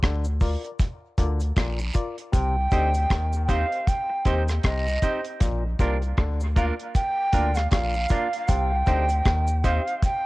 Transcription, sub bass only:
0, 0, Header, 1, 2, 480
1, 0, Start_track
1, 0, Key_signature, -2, "major"
1, 0, Tempo, 769231
1, 1456, Time_signature, 4, 2, 24, 8
1, 6400, End_track
2, 0, Start_track
2, 0, Title_t, "Sub bass"
2, 0, Program_c, 0, 38
2, 20, Note_on_c, 0, 38, 93
2, 352, Note_off_c, 0, 38, 0
2, 741, Note_on_c, 0, 38, 92
2, 949, Note_off_c, 0, 38, 0
2, 981, Note_on_c, 0, 34, 98
2, 1189, Note_off_c, 0, 34, 0
2, 1460, Note_on_c, 0, 36, 106
2, 1669, Note_off_c, 0, 36, 0
2, 1700, Note_on_c, 0, 38, 105
2, 1908, Note_off_c, 0, 38, 0
2, 1939, Note_on_c, 0, 39, 94
2, 2272, Note_off_c, 0, 39, 0
2, 2658, Note_on_c, 0, 39, 95
2, 2868, Note_off_c, 0, 39, 0
2, 2900, Note_on_c, 0, 36, 96
2, 3109, Note_off_c, 0, 36, 0
2, 3379, Note_on_c, 0, 34, 105
2, 3588, Note_off_c, 0, 34, 0
2, 3618, Note_on_c, 0, 36, 101
2, 3827, Note_off_c, 0, 36, 0
2, 3858, Note_on_c, 0, 38, 92
2, 4191, Note_off_c, 0, 38, 0
2, 4578, Note_on_c, 0, 38, 90
2, 4788, Note_off_c, 0, 38, 0
2, 4821, Note_on_c, 0, 34, 90
2, 5029, Note_off_c, 0, 34, 0
2, 5301, Note_on_c, 0, 36, 107
2, 5509, Note_off_c, 0, 36, 0
2, 5542, Note_on_c, 0, 38, 98
2, 5750, Note_off_c, 0, 38, 0
2, 5779, Note_on_c, 0, 39, 104
2, 6112, Note_off_c, 0, 39, 0
2, 6400, End_track
0, 0, End_of_file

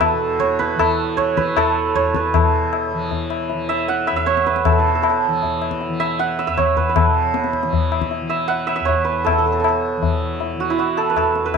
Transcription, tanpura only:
0, 0, Header, 1, 2, 480
1, 0, Start_track
1, 0, Tempo, 386598
1, 12, Time_signature, 3, 2, 24, 8
1, 7212, Tempo, 382409
1, 14449, End_track
2, 0, Start_track
2, 0, Title_t, "Tanpura"
2, 0, Program_c, 0, 104
2, 0, Note_on_c, 0, 40, 65
2, 0, Note_on_c, 0, 47, 58
2, 0, Note_on_c, 0, 52, 60
2, 171, Note_off_c, 0, 47, 0
2, 176, Note_on_c, 0, 47, 59
2, 933, Note_off_c, 0, 52, 0
2, 933, Note_on_c, 0, 52, 63
2, 1670, Note_off_c, 0, 52, 0
2, 1670, Note_on_c, 0, 52, 58
2, 2400, Note_off_c, 0, 40, 0
2, 2405, Note_on_c, 0, 40, 59
2, 2900, Note_off_c, 0, 47, 0
2, 2905, Note_on_c, 0, 47, 60
2, 3640, Note_off_c, 0, 52, 0
2, 3640, Note_on_c, 0, 52, 59
2, 4377, Note_off_c, 0, 52, 0
2, 4377, Note_on_c, 0, 52, 61
2, 5104, Note_off_c, 0, 40, 0
2, 5109, Note_on_c, 0, 40, 58
2, 5821, Note_off_c, 0, 47, 0
2, 5826, Note_on_c, 0, 47, 66
2, 6549, Note_off_c, 0, 52, 0
2, 6549, Note_on_c, 0, 52, 64
2, 7305, Note_off_c, 0, 52, 0
2, 7305, Note_on_c, 0, 52, 63
2, 8036, Note_off_c, 0, 40, 0
2, 8041, Note_on_c, 0, 40, 56
2, 8775, Note_off_c, 0, 47, 0
2, 8780, Note_on_c, 0, 47, 65
2, 9501, Note_off_c, 0, 52, 0
2, 9501, Note_on_c, 0, 52, 61
2, 10229, Note_off_c, 0, 52, 0
2, 10229, Note_on_c, 0, 52, 58
2, 10968, Note_off_c, 0, 40, 0
2, 10973, Note_on_c, 0, 40, 64
2, 11690, Note_off_c, 0, 47, 0
2, 11695, Note_on_c, 0, 47, 53
2, 12430, Note_off_c, 0, 52, 0
2, 12430, Note_on_c, 0, 52, 57
2, 13166, Note_off_c, 0, 52, 0
2, 13166, Note_on_c, 0, 52, 57
2, 13907, Note_off_c, 0, 40, 0
2, 13912, Note_on_c, 0, 40, 54
2, 14422, Note_off_c, 0, 47, 0
2, 14449, Note_off_c, 0, 40, 0
2, 14449, Note_off_c, 0, 52, 0
2, 14449, End_track
0, 0, End_of_file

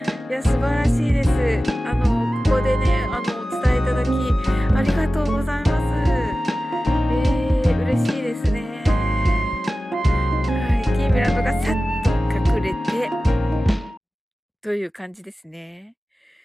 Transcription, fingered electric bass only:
0, 0, Header, 1, 3, 480
1, 0, Start_track
1, 0, Key_signature, -5, "minor"
1, 0, Tempo, 800000
1, 1474, Time_signature, 4, 2, 24, 8
1, 8384, End_track
2, 0, Start_track
2, 0, Title_t, "Fingered electric bass"
2, 0, Program_c, 0, 33
2, 274, Note_on_c, 0, 34, 77
2, 490, Note_off_c, 0, 34, 0
2, 512, Note_on_c, 0, 46, 97
2, 729, Note_off_c, 0, 46, 0
2, 751, Note_on_c, 0, 36, 84
2, 968, Note_off_c, 0, 36, 0
2, 1154, Note_on_c, 0, 34, 74
2, 1227, Note_on_c, 0, 46, 74
2, 1236, Note_off_c, 0, 34, 0
2, 1446, Note_off_c, 0, 46, 0
2, 1477, Note_on_c, 0, 32, 107
2, 1827, Note_off_c, 0, 32, 0
2, 2193, Note_on_c, 0, 36, 81
2, 2545, Note_off_c, 0, 36, 0
2, 2683, Note_on_c, 0, 32, 99
2, 2815, Note_off_c, 0, 32, 0
2, 2821, Note_on_c, 0, 44, 83
2, 2903, Note_off_c, 0, 44, 0
2, 2920, Note_on_c, 0, 29, 89
2, 3348, Note_off_c, 0, 29, 0
2, 3398, Note_on_c, 0, 34, 94
2, 3748, Note_off_c, 0, 34, 0
2, 4122, Note_on_c, 0, 34, 76
2, 4470, Note_off_c, 0, 34, 0
2, 4592, Note_on_c, 0, 41, 87
2, 4729, Note_off_c, 0, 41, 0
2, 4754, Note_on_c, 0, 46, 79
2, 4830, Note_off_c, 0, 46, 0
2, 5318, Note_on_c, 0, 32, 88
2, 5668, Note_off_c, 0, 32, 0
2, 6033, Note_on_c, 0, 36, 80
2, 6385, Note_off_c, 0, 36, 0
2, 6519, Note_on_c, 0, 32, 88
2, 6653, Note_off_c, 0, 32, 0
2, 6660, Note_on_c, 0, 44, 76
2, 6761, Note_on_c, 0, 29, 85
2, 6770, Note_off_c, 0, 44, 0
2, 7190, Note_off_c, 0, 29, 0
2, 7237, Note_on_c, 0, 34, 100
2, 7588, Note_off_c, 0, 34, 0
2, 7955, Note_on_c, 0, 34, 74
2, 8170, Note_off_c, 0, 34, 0
2, 8384, End_track
3, 0, Start_track
3, 0, Title_t, "Muted fingered electric bass strokes"
3, 1004, Note_on_c, 9, 29, 44
3, 1064, Note_off_c, 9, 29, 0
3, 1875, Note_on_c, 9, 29, 38
3, 1935, Note_off_c, 9, 29, 0
3, 3792, Note_on_c, 9, 29, 41
3, 3852, Note_off_c, 9, 29, 0
3, 5716, Note_on_c, 9, 29, 42
3, 5776, Note_off_c, 9, 29, 0
3, 7632, Note_on_c, 9, 29, 37
3, 7692, Note_off_c, 9, 29, 0
3, 8384, End_track
0, 0, End_of_file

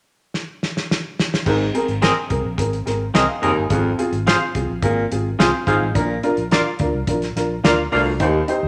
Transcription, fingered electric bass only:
0, 0, Header, 1, 2, 480
1, 0, Start_track
1, 0, Key_signature, -4, "major"
1, 0, Tempo, 561798
1, 1249, Time_signature, 4, 2, 24, 8
1, 7410, End_track
2, 0, Start_track
2, 0, Title_t, "Fingered electric bass"
2, 0, Program_c, 0, 33
2, 1252, Note_on_c, 0, 32, 100
2, 1434, Note_off_c, 0, 32, 0
2, 1610, Note_on_c, 0, 32, 84
2, 1793, Note_off_c, 0, 32, 0
2, 1971, Note_on_c, 0, 36, 72
2, 2062, Note_off_c, 0, 36, 0
2, 2090, Note_on_c, 0, 34, 78
2, 2181, Note_off_c, 0, 34, 0
2, 2208, Note_on_c, 0, 32, 96
2, 2392, Note_off_c, 0, 32, 0
2, 2447, Note_on_c, 0, 32, 84
2, 2631, Note_off_c, 0, 32, 0
2, 2686, Note_on_c, 0, 36, 80
2, 2779, Note_off_c, 0, 36, 0
2, 2927, Note_on_c, 0, 30, 84
2, 3019, Note_off_c, 0, 30, 0
2, 3046, Note_on_c, 0, 31, 74
2, 3138, Note_off_c, 0, 31, 0
2, 3165, Note_on_c, 0, 32, 92
2, 3350, Note_off_c, 0, 32, 0
2, 3522, Note_on_c, 0, 32, 86
2, 3707, Note_off_c, 0, 32, 0
2, 3890, Note_on_c, 0, 36, 73
2, 3980, Note_off_c, 0, 36, 0
2, 4013, Note_on_c, 0, 34, 78
2, 4103, Note_off_c, 0, 34, 0
2, 4124, Note_on_c, 0, 32, 91
2, 4309, Note_off_c, 0, 32, 0
2, 4371, Note_on_c, 0, 32, 88
2, 4553, Note_off_c, 0, 32, 0
2, 4609, Note_on_c, 0, 36, 78
2, 4700, Note_off_c, 0, 36, 0
2, 4845, Note_on_c, 0, 32, 85
2, 4938, Note_off_c, 0, 32, 0
2, 4967, Note_on_c, 0, 33, 78
2, 5059, Note_off_c, 0, 33, 0
2, 5088, Note_on_c, 0, 34, 92
2, 5271, Note_off_c, 0, 34, 0
2, 5447, Note_on_c, 0, 34, 79
2, 5631, Note_off_c, 0, 34, 0
2, 5807, Note_on_c, 0, 38, 76
2, 5899, Note_off_c, 0, 38, 0
2, 5925, Note_on_c, 0, 36, 84
2, 6018, Note_off_c, 0, 36, 0
2, 6043, Note_on_c, 0, 34, 88
2, 6228, Note_off_c, 0, 34, 0
2, 6288, Note_on_c, 0, 34, 82
2, 6472, Note_off_c, 0, 34, 0
2, 6531, Note_on_c, 0, 38, 79
2, 6713, Note_off_c, 0, 38, 0
2, 6771, Note_on_c, 0, 36, 88
2, 7008, Note_off_c, 0, 36, 0
2, 7008, Note_on_c, 0, 39, 95
2, 7192, Note_off_c, 0, 39, 0
2, 7372, Note_on_c, 0, 39, 83
2, 7410, Note_off_c, 0, 39, 0
2, 7410, End_track
0, 0, End_of_file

